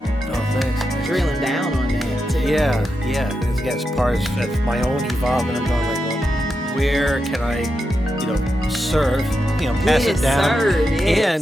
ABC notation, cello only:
X:1
M:4/4
L:1/16
Q:"Swing 16ths" 1/4=107
K:G#m
V:1 name="Cello"
G,2 B,4 C8 B,2 | G,3 F, G,4 z4 F,3 G,- | G,4 B,4 E4 D4 | C4 A,4 F,6 A, B, |
C2 B,6 B,2 C6 |]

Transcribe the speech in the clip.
Oh, thanks. thanks. drilling down on that too Yeah, yeah. It's, again, as part of, of my own evolvement, I'm going like, well, where can I, you know, serve, you know, pass Yes, it down, serve, yes.